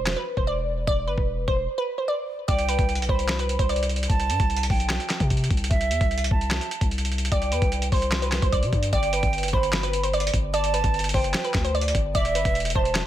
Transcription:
Already playing: E1 C5
0.06 snare, clap
0.16 B4
0.37 E1 C5, kick
0.47 D5
0.87 E1 D5, kick
1.08 G1 B4
1.18 E1, kick
1.48 E1 C5, kick
1.78 B4
1.98 C5
2.08 D5
2.48 C2 D5 G5, kick, closed hi-hat
2.59 closed hi-hat
2.69 B4, closed hi-hat
2.79 C2, kick, closed hi-hat
2.89 closed hi-hat
2.95 B1, closed hi-hat
3.02 closed hi-hat
3.09 C2 C5 B5, kick
3.19 closed hi-hat
3.28 snare, clap, closed hi-hat
3.39 B4, closed hi-hat
3.49 closed hi-hat
3.59 C2 C5, kick, closed hi-hat
3.69 D5, closed hi-hat
3.76 closed hi-hat
3.83 closed hi-hat
3.89 closed hi-hat
3.96 closed hi-hat
4.03 closed hi-hat
4.09 C2 A5, kick, closed hi-hat
4.20 closed hi-hat
4.30 G2, closed hi-hat
4.40 C2, kick, closed hi-hat
4.50 closed hi-hat
4.57 closed hi-hat
4.63 closed hi-hat
4.70 B1 G5, kick, open hi-hat
4.80 closed hi-hat
4.89 snare, clap, closed hi-hat
5.00 closed hi-hat
5.09 snare, clap, closed hi-hat
5.20 C3, kick, closed hi-hat
5.30 kick, closed hi-hat
5.37 closed hi-hat
5.44 closed hi-hat
5.50 C2, kick, closed hi-hat
5.57 closed hi-hat
5.64 closed hi-hat
5.70 C2 E5, kick, closed hi-hat
5.81 closed hi-hat
5.91 E2, closed hi-hat
6.01 C2, kick, closed hi-hat
6.11 closed hi-hat
6.18 closed hi-hat
6.24 closed hi-hat
6.31 C2 A5, kick
6.41 closed hi-hat
6.51 snare, clap, closed hi-hat
6.61 closed hi-hat
6.71 closed hi-hat
6.81 C2, kick, closed hi-hat
6.91 closed hi-hat
6.98 closed hi-hat
7.05 closed hi-hat
7.12 closed hi-hat
7.18 closed hi-hat
7.25 closed hi-hat
7.32 C2 D5 G5, kick, closed hi-hat
7.42 closed hi-hat
7.52 E2 B4, closed hi-hat
7.62 C2, kick, closed hi-hat
7.72 closed hi-hat
7.82 closed hi-hat
7.92 C2 C5 C6, kick, open hi-hat
8.02 closed hi-hat
8.12 snare, clap, closed hi-hat
8.22 B4, closed hi-hat
8.32 snare, clap, closed hi-hat
8.42 C2 C5, kick, closed hi-hat
8.52 D5, kick, closed hi-hat
8.63 C3, closed hi-hat
8.73 G2, kick, closed hi-hat
8.83 closed hi-hat
8.93 G1 D5 G5, kick, closed hi-hat
9.03 closed hi-hat
9.13 B4, closed hi-hat
9.23 G1, kick, closed hi-hat
9.33 closed hi-hat
9.38 closed hi-hat
9.43 F#1, closed hi-hat
9.48 closed hi-hat
9.53 G1 C5 B5, kick
9.63 closed hi-hat
9.73 snare, clap, closed hi-hat
9.83 B4, closed hi-hat
9.93 closed hi-hat
10.03 C5, closed hi-hat
10.13 D5, closed hi-hat
10.20 closed hi-hat
10.27 closed hi-hat
10.34 G1, kick, closed hi-hat
10.53 D5 A5, closed hi-hat
10.64 closed hi-hat
10.74 B4, closed hi-hat
10.84 G1, kick, closed hi-hat
10.94 closed hi-hat
10.99 closed hi-hat
11.04 closed hi-hat
11.09 closed hi-hat
11.14 F#1 C5 G5, kick, open hi-hat
11.24 closed hi-hat
11.34 snare, clap, closed hi-hat
11.44 B4, closed hi-hat
11.54 D2, kick, snare, clap, closed hi-hat
11.65 C5, closed hi-hat
11.75 D5, closed hi-hat
11.81 closed hi-hat
11.88 closed hi-hat
11.95 G1, kick, closed hi-hat
12.15 E1 D5 E5, kick, closed hi-hat
12.25 closed hi-hat
12.35 G1 B4, closed hi-hat
12.45 E1, kick, closed hi-hat
12.55 closed hi-hat
12.60 closed hi-hat
12.65 closed hi-hat
12.70 closed hi-hat
12.75 E1 C5 A5, kick
12.85 closed hi-hat
12.95 snare, clap, closed hi-hat

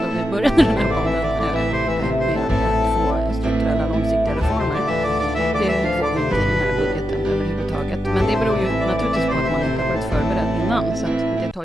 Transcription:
Already playing: A2 C4 A4
0.10 A2 E3 A3 C4 E4
0.42 G2 A3 C4 E4 G4
0.58 A1 A2 E3 A3 C4 E4 A4
0.76 C3 C5
0.90 D3 E3 A3 C4 E4 D5
1.04 A2 E3 A3 C4 E4 E5
1.23 D3 D5
1.37 D3 A3 C4 E4 D5
1.52 A2 E3 A3 C4 E4 E5
1.71 C3 C5
1.84 E3 A3 C4 E4
1.88 E5
1.99 A2 C3 E3 A3 C4 E4 C5
2.20 C5
2.33 A2 A3 C4 E4 A4
2.49 A1 A2 E3 A3 C4 E4 A4
2.67 B2
2.72 A2
2.80 E3 A3 C4 E4
2.88 G2 A2
2.95 A2 E3 A3 C4 E4
3.27 A3 C4 E4
3.43 A2 E3 A3 C4 E4
3.76 E3 A3 C4 E4
3.93 A2 E3 A3 C4 E4
4.24 G2 A3 C4 E4 G4
4.36 D2 B4
4.40 D2 A2 D3 A3 D4 F4 A4
4.58 C3 C5
4.72 D3 A3 D4 F4 D5
4.86 D2 A2 D3 E3 A3 D4 F4 E5
5.03 D3 D5
5.19 D3 A3 D4 F4 D5
5.23 D3
5.35 D2 A2 D3 E3 A3 D4 F4 E5
5.54 D3 D5
5.67 D3 E3 A3 D4 F4 E5
5.83 D2 A2 D3 F3 A3 D4 F4 F5
6.01 D3 D5
6.14 C3 D3 A3 D4 F4 C5
6.30 G1 B2 G3 B3 D4 G4 B4
6.44 C3
6.50 B2
6.60 A2 G3 B3 D4 G4
6.65 B2
6.76 A2 G3 B3 D4 G4
7.08 B3 D4 G4
7.25 G3 B3 D4 G4
7.58 G3 B3 D4 G4
7.73 G3 B3 D4 G4
8.05 G2 B3 D4 G4
8.19 A1 A2 E3 A3 C4 E4 A4
8.34 C3 C5
8.49 E3 D5
8.53 A3 C4 E4
8.61 F3 E5
8.67 A2 E3 A3 C4 E4
8.81 D5
8.97 E4 D5
9.01 A3 C4
9.13 A2 E3 C4 E5
9.17 A3 E4
9.28 C3 C5 D5
9.45 E3 E5
9.49 A3 C4 E4
9.60 A2 C3 E3 A3 C4 E4 C5
9.77 C3 C5
9.94 A2 A3 C4 E4 A4
10.08 A1 A2 E3 C4 A4
10.12 A3 E4
10.42 E3 A3 C4 E4
10.58 A2 E3 A3 C4 E4
10.90 A3 C4 E4
11.05 A2 E3 A3 C4 E4
11.36 E3 A3 C4 E4

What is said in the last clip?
då vi började den här podden eh, eh, med att få strukturella långsiktiga reformer. Det får vi ju inte i den här budgeten överhuvudtaget. Men det beror ju naturligtvis på att man inte har varit förberedd innan. Så att det tar